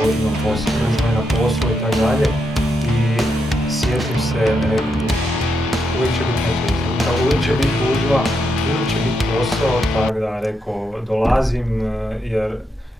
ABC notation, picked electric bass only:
X:1
M:4/4
L:1/8
Q:1/4=95
K:Dlyd
V:1 name="Picked electric bass" clef=bass
D,,2 D,, D,, D,,2 D,,2 | D,,2 D,,2 D,, D,, D,, D,, | E,,, E,,, E,,, E,,, E,,, E,,, E,,, G,,, | A,,, A,,, E,,,2 A,,, A,,, A,,, D,, |]